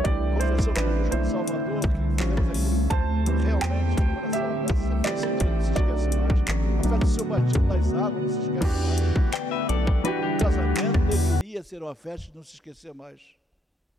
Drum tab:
CC |----------------|----------------|----------------|x---------------|
HH |x-x-x-x-x-x-x-o-|x-x-x-x-x-x-x-x-|x-x-x-x-x-x-----|x-x-x-x-x-x-x-o-|
CP |----x-------x---|----x-------x---|----x-----------|----x-------x---|
SD |-------------r--|-------------r--|----------------|-------------r--|
BD |o--o------o--o--|o-----o---o---o-|o--o---o--o-----|o--o---o--o--o--|